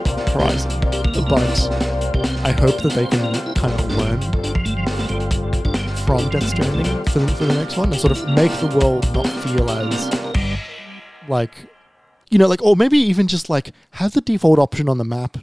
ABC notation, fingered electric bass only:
X:1
M:4/4
L:1/16
Q:"Swing 16ths" 1/4=137
K:Gm
V:1 name="Fingered electric bass" clef=bass
C,, z2 C,,6- C,, C,,4 C,,2- | C,,3 C,,4- C,, z8 | G,,, z2 G,,,6- G,,, G,,,4 G,,,2- | G,,,3 G,,,6- G,,, G,,,3 C,, C,, z |
z16 | z12 z2 G,,,2 | z16 |]